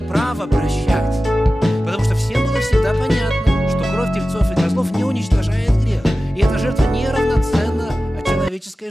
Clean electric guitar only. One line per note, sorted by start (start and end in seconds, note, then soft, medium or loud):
0.00 2.90 E3 medium
0.00 0.50 F#4 medium
0.15 0.97 D4 medium
0.51 0.97 F#4 medium
0.89 3.47 A3 medium
1.26 2.74 C#4 medium
1.99 3.09 B4 medium
2.74 4.20 C#4 medium
3.10 3.55 B4 medium
3.47 3.84 F#3 medium
3.84 6.82 F#3 medium
4.21 5.67 C#4 medium
4.57 5.32 E4 medium
4.95 6.05 A4 medium
5.32 7.19 E4 medium
5.69 6.41 C#4 medium
6.06 7.89 A4 medium
6.42 6.87 C#4 medium
6.79 8.48 E3 medium
7.16 8.48 D4 medium
7.53 8.25 F#4 medium
7.90 8.48 A4 medium
8.27 8.48 F#4 medium